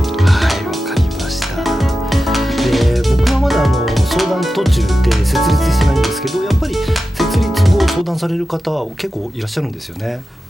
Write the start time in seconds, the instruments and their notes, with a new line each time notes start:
Already playing: synth stab A3 C#4 E4 G#4, ambient pad E4 B4 C#5 F#5
0.04 closed hi-hat
0.19 sub bass F#2, cross-stick
0.27 kick, open hi-hat
0.42 sub bass C#2, alto saxophone E4, cross-stick, closed hi-hat
0.50 alto saxophone E4, clap, closed hi-hat
0.65 alto saxophone F#4
0.73 open hi-hat
0.97 sub bass F#1, kick, closed hi-hat
1.11 open hi-hat
1.20 sub bass F#1, open hi-hat
1.43 clap, closed hi-hat
1.57 alto saxophone E4
1.66 sub bass E1, synth stab A3 C#4 E4 G#4, alto saxophone E4, cross-stick, open hi-hat
1.80 alto saxophone C#4, kick, closed hi-hat
1.89 sub bass F#1, closed hi-hat
2.12 sub bass E1, alto saxophone C#4, kick, cross-stick, open hi-hat
2.26 sub bass A1, synth stab A3 C#4 E4 A4, alto saxophone C#4, closed hi-hat
2.35 alto saxophone C#4, clap, closed hi-hat
2.50 sub bass F#1, snare
2.58 snare, open hi-hat
2.73 snare, closed hi-hat
2.81 sub bass B1, ambient pad D4, kick, closed hi-hat
2.96 closed hi-hat
3.04 sub bass B1, alto saxophone A4, open hi-hat
3.19 alto saxophone A4, kick
3.23 ambient pad B4
3.27 clap, closed hi-hat
3.50 sub bass A1, synth stab D4 F#4 A4 C#5, cross-stick, open hi-hat
3.65 kick, closed hi-hat
3.73 closed hi-hat
3.88 sub bass F#1, cross-stick
3.97 kick, open hi-hat
4.11 sub bass F#1, alto saxophone E4, cross-stick, closed hi-hat
4.20 alto saxophone E4, clap, closed hi-hat
4.34 alto saxophone F#4
4.43 alto saxophone B4, open hi-hat
4.58 alto saxophone B4
4.66 sub bass B1, kick, closed hi-hat
4.80 open hi-hat
4.89 sub bass B1, alto saxophone F#4, open hi-hat
5.12 clap, closed hi-hat
5.35 sub bass A1, synth stab D4 F#4 A4 C#5, open hi-hat
5.50 kick, closed hi-hat
5.58 sub bass B1, alto saxophone E4, closed hi-hat
5.81 kick, cross-stick, open hi-hat
5.96 sub bass B1, alto saxophone A4, closed hi-hat
6.04 alto saxophone A4, clap, closed hi-hat
6.27 open hi-hat
6.50 sub bass F#1, ambient pad E4, kick, closed hi-hat
6.65 ambient pad C#5, closed hi-hat
6.73 sub bass F#1, alto saxophone A4, open hi-hat
6.88 alto saxophone A4, kick
6.96 clap, closed hi-hat
7.20 sub bass E1, synth stab A3 C#4 E4 G#4, cross-stick, open hi-hat
7.34 kick, closed hi-hat
7.43 closed hi-hat
7.57 sub bass F#2, cross-stick
7.66 kick, open hi-hat
7.80 sub bass C#2, alto saxophone E4, cross-stick, closed hi-hat
7.89 alto saxophone E4, clap, closed hi-hat